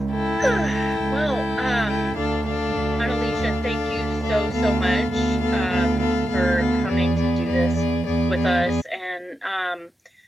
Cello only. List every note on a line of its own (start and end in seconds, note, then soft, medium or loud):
0.00 0.34 C#2 medium
0.41 0.93 C#2 medium
1.00 1.51 C#2 medium
1.59 2.10 C#2 medium
2.17 2.69 D2 medium
2.76 3.28 D2 medium
3.35 3.87 D2 medium
3.94 4.46 D2 medium
4.53 5.05 D2 medium
5.12 5.64 D2 medium
5.71 6.22 D2 medium
6.29 6.81 D2 medium
6.89 7.41 E2 medium
7.48 8.00 E2 medium
8.06 8.59 E2 medium
8.66 8.82 E2 medium